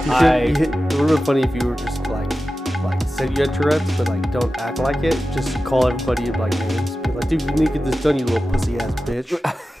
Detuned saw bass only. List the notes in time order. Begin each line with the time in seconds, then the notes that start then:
Already playing: E1
0.20 F#1
0.73 F#2
1.43 F#1
2.66 F#2
3.01 F#1
3.54 F#2
4.06 F#2
4.76 F#1
5.12 F#1
5.82 F#1
6.34 F#2
7.05 F#1
8.27 F#2
8.62 F#1